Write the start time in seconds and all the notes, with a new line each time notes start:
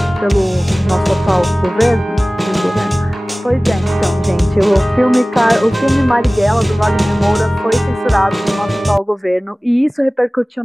Already playing: F1 G#3 D#4 F4 A#4 G5
0.16 darbuka tek
0.30 kick, open hi-hat, darbuka tek, darbuka dum
0.53 F1, darbuka tek
0.68 snare, closed hi-hat, darbuka dum
0.86 G#3, closed hi-hat, darbuka tek
0.91 D#4
0.95 G4
1.06 F1, snare, closed hi-hat, darbuka tek
1.27 F1 D#4, snare, darbuka tek
1.43 F1, closed hi-hat
1.64 darbuka tek
1.76 G#3 D#4, darbuka tek
1.81 F1, closed hi-hat
1.85 G5
2.02 darbuka tek
2.18 G#4, kick, closed hi-hat
2.38 snare, darbuka tek
2.54 G#4, snare, closed hi-hat, darbuka tek
2.75 snare, darbuka tek, darbuka dum
2.91 F1, closed hi-hat
3.13 darbuka tek
3.28 closed hi-hat, darbuka tek
3.50 F1, darbuka tek
3.65 snare, closed hi-hat
3.83 G#3, closed hi-hat, darbuka tek
3.87 D#4
3.92 G4
4.02 F1, closed hi-hat, darbuka tek
4.23 F1, closed hi-hat, darbuka tek
4.39 F1, kick, closed hi-hat
4.60 snare, darbuka tek
4.72 G#3, kick, darbuka tek
4.76 F1 D#4 D#5, closed hi-hat
4.81 G4
4.97 darbuka tek
5.14 closed hi-hat
5.33 D#5, snare, darbuka tek
5.50 snare, closed hi-hat, darbuka tek
5.71 C5, snare, darbuka tek, darbuka dum
5.88 F1, snare, closed hi-hat
6.08 darbuka tek
6.24 kick, open hi-hat, darbuka tek, darbuka dum
6.46 F1, darbuka tek
6.61 snare, closed hi-hat, darbuka dum
6.79 G#3, closed hi-hat
6.83 D#4 A#4, darbuka tek
6.87 G4
6.99 F1, snare, closed hi-hat, darbuka tek
7.20 F1 A#4, snare, darbuka tek
7.35 F1, closed hi-hat
7.57 darbuka tek
7.69 G#3, closed hi-hat
7.73 F1 D#4, darbuka tek
7.78 G4
7.95 darbuka tek
8.09 D#5, kick, closed hi-hat
8.31 snare, darbuka tek
8.47 D5, snare, closed hi-hat, darbuka tek
8.68 snare, darbuka tek, darbuka dum
8.85 F1, closed hi-hat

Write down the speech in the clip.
pelo nosso atual governo, desgoverno, Pois é, então, gente, o filme, Car... o filme Marighella, do Wagner Moura, foi censurado pelo nosso atual governo, e isso repercutiu